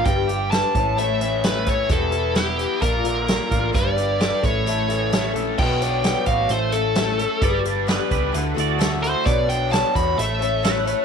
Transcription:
<<
  \new Staff \with { instrumentName = "Lead electric guitar" } { \time 4/4 \key a \mixolydian \tempo 4 = 130 g''4 a''4 e''4 b'8 cis''8 | a'4 g'4 bes'2 | d''4 d''8 cis''2 r8 | g''4. f''8 c''8 a'4.~ |
a'8 r2. c''8 | d''8 g''8 a''8 b''8 e''4 r4 | }
  \new Staff \with { instrumentName = "Clean electric guitar" } { \time 4/4 \key a \mixolydian r1 | r1 | r1 | r1 |
d''4 b'8 b'4 d''8. r8. | r2. b'4 | }
  \new Staff \with { instrumentName = "Twelve-string acoustic guitar" } { \time 4/4 \key a \mixolydian <g d' g' b'>8 <d' g' b'>8 <g d' g' b'>8 <a cis' e' cis''>8 <a, e a cis' e' cis''>8 <a cis' e' cis''>8 <a cis' e' cis''>8 <a cis' e' cis''>8 | <e g e' g' b'>8 <e' g' b'>8 <g e' g' b'>8 <e' g' b'>8 <bes, f bes d' f' bes'>8 <bes d' f' bes'>8 <bes d' f' bes'>8 <bes d' f' bes'>8 | <g d' g' b'>8 <d' g' b'>8 <g d' g' b'>8 <a cis' e' a'>8 <a, e a cis' e' a'>8 <a cis' e' a'>8 <a cis' e' a'>8 <a cis' e' a'>8 | <b, fis b d' fis' cis''>8 <b d' fis' cis''>8 <b, fis b d' fis' cis''>8 <b d' fis' cis''>8 <a cis' e' a'>8 <a cis' e' a'>8 <a, e a cis' e' a'>8 <a cis' e' a'>8 |
<g d' g' b'>8 <d' g' b'>8 <g d' g' b'>8 <d' g' b'>8 <a e' fis' a'>8 <e' fis' a'>8 <d a e' fis' a'>8 <e' fis' a'>8 | <b, fis b d' fis' cis''>8 <b d' fis' cis''>8 <b, fis b d' fis' cis''>8 <b d' fis' cis''>8 <a cis' e' cis''>8 <a cis' e' cis''>8 <a, e a cis' e' cis''>8 <a cis' e' cis''>8 | }
  \new Staff \with { instrumentName = "Overdriven electric guitar" } { \time 4/4 \key a \mixolydian g,8 g'8 d'8 a,8 a8 e8 a8 e'8 | e,8 e'8 b8 e8 bes,8 d8 bes8 f'8 | g,8 g'8 d'8 a,8 a8 e8 a8 a'8 | b,8 d'8 b8 fis'8 a8 a'8 a8 a'8 |
g8 d'8 b8 g'8 d8 fis'8 a8 fis'8 | b,8 d'8 b8 fis'8 a8 a'8 a8 a'8 | }
  \new Staff \with { instrumentName = "Picked electric bass" } { \clef bass \time 4/4 \key a \mixolydian g,,4. a,,2 a,8 | e,,2 bes,,4. a,,8 | g,,4. a,,2 bes,,8 | b,,4. a,,8 a,,2 |
g,,4. cis,8 d,8 d,4. | b,,4. e,8 a,,2 | }
  \new DrumStaff \with { instrumentName = "Drums" } \drummode { \time 4/4 <hh bd>8 hh8 <hh sn>8 <hh bd>8 hh8 hh8 <hh sn>8 <hh bd>8 | <hh bd>8 hh8 <hh sn>8 hh8 <hh bd>8 hh8 <hh sn>8 <hh bd>8 | <hh bd>8 hh8 <hh sn>8 <hh bd>8 hh8 hh8 <hh sn>8 hh8 | <cymc bd>8 hh8 <hh sn>8 <hh bd>8 hh8 hh8 <hh sn>8 hh8 |
<hh bd>8 hh8 <hh sn>8 <hh bd>8 hh8 hh8 <hh sn>8 hh8 | <hh bd>8 hh8 <hh sn>8 <hh bd>8 hh8 hh8 <hh sn>8 hh8 | }
>>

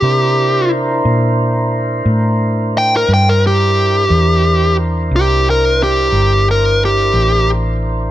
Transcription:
<<
  \new Staff \with { instrumentName = "Lead electric guitar" } { \time 12/8 \key c \major \tempo 4. = 59 g'4 r2. g''16 bes'16 g''16 bes'16 g'4~ | g'4 r8 g'8 bes'8 g'4 bes'8 g'4 r4 | }
  \new Staff \with { instrumentName = "Tonewheel organ" } { \time 12/8 \key c \major <d' e' bes' c''>1. | <d' e' bes' c''>1. | }
  \new Staff \with { instrumentName = "Fingered electric bass" } { \clef bass \time 12/8 \key c \major c4. bes,4. a,4. g,4. | e,4. c,4. g,,4. a,,4. | }
>>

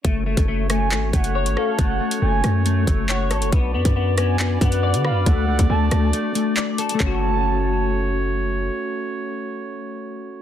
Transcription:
<<
  \new Staff \with { instrumentName = "Soft synth lead" } { \time 4/4 \key fis \minor \tempo 4 = 138 r4. gis''4 fis''4 eis''8 | fis''4 gis''4 r4 fis''8 cis''8 | r4. gis''4 fis''4 eis''8 | fis''4 a''4 r2 |
a''2. r4 | r1 | }
  \new Staff \with { instrumentName = "Brass ensemble" } { \time 4/4 \key fis \minor << { <fis' cis''>1~ | <fis' cis''>1 | <fis' d''>1~ | <fis' d''>1 |
<a cis' fis' cis''>1~ | <a cis' fis' cis''>1 | } \\ { <a cis'>1~ | <a cis'>1 | <b d'>1 | <a d'>1 |
r1 | r1 | } >> }
  \new Staff \with { instrumentName = "Clean electric guitar" } { \time 4/4 \key fis \minor a8 a8 a8 a8 a8 a8 cis''8 a'8 | a8 a8 a8 a8 a8 a8 cis''8 a'8 | b8 b8 b8 b8 b8 b8 d''8 b'8 | a8 a8 a8 a8 a8 a8 d''8 a'8 |
<a cis' fis'>1~ | <a cis' fis'>1 | }
  \new Staff \with { instrumentName = "808-style bass" } { \clef bass \time 4/4 \key fis \minor fis,,8. fis,,4~ fis,,16 gis,,8 fis,,8. gis,,16 r8 | fis,,8 r8 fis,,8 fis,4 fis,,4 gis,,16 fis,,16 | b,,8 fis,16 fis,4.~ fis,16 fis,8. d16. fis,16. | d,8 cis,16 d,16 d,8 d,8 r2 |
fis,,1 | r1 | }
  \new DrumStaff \with { instrumentName = "Drums" } \drummode { \time 4/4 <hh bd>8. <hh bd>16 r8 <hh ss>8 hc8 <hh bd>16 hh16 r16 hh16 ss8 | <hh bd>8. hh16 r8 <hh ss>8 hh8 <hh bd>8 hc8 <hh ss>16 hh16 | <hh bd>8. <hh bd>16 r8 <hh ss>8 hc8 <hh bd>16 hh16 r16 hh16 ss8 | <hh bd>8. <hh bd>16 r8 <hh ss>8 hh8 hh8 hc8 hh16 hh16 |
<hc bd>4 r4 r4 r4 | r4 r4 r4 r4 | }
>>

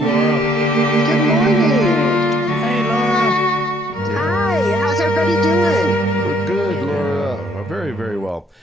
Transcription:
<<
  \new Staff \with { instrumentName = "Cello" } { \time 3/4 \key g \minor \tempo 4 = 41 g'4. f'8 fis'4 | bes'2. | }
  \new Staff \with { instrumentName = "Cello" } { \time 3/4 \key g \minor bes4 a8 g8 fis8 r8 | bes2. | }
  \new Staff \with { instrumentName = "Cello" } { \time 3/4 \key g \minor bes2 a4 | g2. | }
  \new Staff \with { instrumentName = "Cello" } { \clef bass \time 3/4 \key g \minor d2 d4 | g,2. | }
>>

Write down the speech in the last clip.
Laura. Good morning. Hey, Laura. Hi, how's everybody doing? We're good, Laura. Yeah, very, very well.